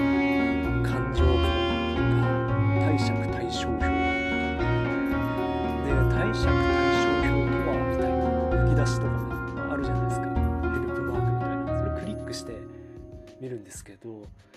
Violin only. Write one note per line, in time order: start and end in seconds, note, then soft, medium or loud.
0.00 0.90 C#4 loud
1.16 1.97 F4 loud
1.96 2.22 C#4 medium
2.24 2.35 C4 medium
2.51 3.51 C#4 medium
3.80 4.55 F#4 loud
4.60 4.88 D#4 medium
4.87 5.15 C#4 medium
5.14 6.17 D#4 medium
6.45 7.24 F4 loud
7.23 7.48 C#4 medium
7.49 7.76 C#4 medium
7.74 8.79 C4 medium